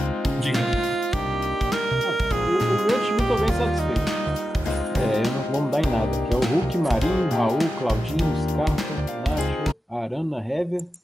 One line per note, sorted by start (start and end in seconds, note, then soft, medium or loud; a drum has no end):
0.00 0.11 C#2 loud
0.00 0.23 G#3 medium
0.00 0.23 C4 medium
0.00 0.23 D#4 medium
0.00 0.24 F4 loud
0.25 0.41 C#3 medium
0.25 1.07 G#3 medium
0.25 1.07 C4 medium
0.25 1.08 D#4 medium
0.25 1.08 F4 loud
0.25 kick medium
0.25 closed hi-hat medium
0.44 closed hi-hat medium
0.54 1.15 F4 medium
0.54 snare loud
0.54 clap medium
0.54 closed hi-hat medium
0.73 kick medium
0.84 closed hi-hat medium
1.02 closed hi-hat medium
1.13 1.53 C2 loud
1.13 2.23 A#3 medium
1.13 2.23 D4 medium
1.13 2.24 D#4 medium
1.13 1.74 G4 medium
1.13 2.24 G4 medium
1.13 kick loud
1.13 closed hi-hat medium
1.42 closed hi-hat medium
1.61 1.70 A#1 medium
1.61 kick medium
1.61 closed hi-hat medium
1.72 2.33 A#4 loud
1.72 snare loud
1.72 clap medium
1.72 closed hi-hat medium
1.91 2.00 C2 medium
2.01 closed hi-hat medium
2.20 2.29 C2 medium
2.20 kick medium
2.20 closed hi-hat soft
2.31 2.46 A#1 loud
2.31 2.58 G#3 medium
2.31 2.58 C4 medium
2.31 2.58 D#4 medium
2.31 2.59 F4 medium
2.31 2.90 G#4 loud
2.31 kick medium
2.31 closed hi-hat medium
2.60 2.76 A#2 loud
2.60 3.43 G#3 medium
2.60 3.43 C4 medium
2.60 3.43 D#4 medium
2.60 3.43 F4 medium
2.60 snare medium
2.60 closed hi-hat medium
2.78 closed hi-hat medium
2.89 3.17 G#4 medium
2.89 snare loud
2.89 clap medium
2.89 closed hi-hat medium
3.18 3.35 A#1 medium
3.18 3.51 G4 medium
3.18 kick medium
3.18 closed hi-hat medium
3.37 3.47 D2 medium
3.37 closed hi-hat medium
3.48 3.88 D#2 loud
3.48 4.58 G3 medium
3.48 4.59 A#3 medium
3.48 4.59 F4 medium
3.48 3.80 F4 medium
3.48 4.59 D5 medium
3.48 kick loud
3.48 closed hi-hat medium
3.77 4.67 D#4 medium
3.77 closed hi-hat medium
3.96 4.05 D2 medium
3.96 kick medium
3.96 closed hi-hat medium
4.07 snare loud
4.07 clap medium
4.07 closed hi-hat medium
4.26 4.35 D2 medium
4.36 closed hi-hat medium
4.55 4.64 D#2 medium
4.55 kick medium
4.55 closed hi-hat soft
4.66 4.82 C#2 loud
4.66 4.93 G#3 loud
4.66 4.94 C4 medium
4.66 4.94 D#4 medium
4.66 4.94 F4 loud
4.66 closed hi-hat medium
4.95 5.11 C#3 medium
4.95 5.78 G#3 medium
4.95 5.78 C4 medium
4.95 5.79 D#4 medium
4.95 5.79 G4 loud
4.95 kick medium
4.95 closed hi-hat medium
5.14 closed hi-hat medium
5.25 snare loud
5.25 clap medium
5.25 closed hi-hat medium
5.54 closed hi-hat medium
5.73 closed hi-hat medium
5.83 6.24 C2 loud
5.83 6.94 A#3 medium
5.83 6.94 D4 medium
5.83 6.94 D#4 medium
5.83 6.94 G4 loud
5.83 kick loud
5.83 closed hi-hat medium
6.13 closed hi-hat medium
6.32 6.41 A#1 medium
6.32 kick medium
6.32 closed hi-hat medium
6.42 6.61 F5 medium
6.42 snare loud
6.42 clap medium
6.42 closed hi-hat medium
6.62 6.70 C2 medium
6.62 6.90 D#5 medium
6.72 closed hi-hat medium
6.90 7.00 C2 medium
6.90 7.19 C5 medium
6.90 kick medium
6.90 closed hi-hat soft
7.01 7.17 A#1 medium
7.01 7.29 C4 medium
7.01 7.29 D#4 medium
7.01 7.30 F4 medium
7.01 7.30 G#4 loud
7.01 kick medium
7.01 closed hi-hat medium
7.31 7.47 A#2 loud
7.31 8.14 C4 medium
7.31 8.14 D#4 medium
7.31 8.14 F4 medium
7.31 8.14 G4 loud
7.31 closed hi-hat medium
7.49 closed hi-hat medium
7.60 snare loud
7.60 clap medium
7.60 closed hi-hat medium
7.90 8.05 A#1 medium
7.90 kick medium
7.90 closed hi-hat medium
8.08 8.17 D2 medium
8.08 closed hi-hat medium
8.19 8.59 D#2 loud
8.19 9.29 A#3 medium
8.19 9.30 D4 medium
8.19 9.30 F4 medium
8.19 9.30 G4 loud
8.19 kick loud
8.19 closed hi-hat medium
8.48 closed hi-hat medium
8.67 8.76 D2 medium
8.67 kick medium
8.67 closed hi-hat medium
8.78 8.96 C5 medium
8.78 snare loud
8.78 clap medium
8.78 closed hi-hat medium
8.97 9.06 D2 medium
8.97 9.07 D5 medium
9.07 9.25 F5 medium
9.07 closed hi-hat medium
9.26 9.35 D#2 medium
9.26 9.54 D#5 medium
9.26 kick medium
9.26 closed hi-hat soft
9.37 9.52 C#2 loud
9.37 9.64 C4 medium
9.37 9.64 D#4 medium
9.37 9.65 F4 medium
9.37 9.65 G#4 loud
9.37 closed hi-hat medium
9.66 9.73 C3 medium
9.66 9.73 C#3 loud
9.66 9.73 D#4 medium
9.66 9.73 F4 medium
9.66 9.73 A#4 loud
9.66 9.73 A#5 medium
9.66 kick medium
9.66 snare medium
9.66 closed hi-hat medium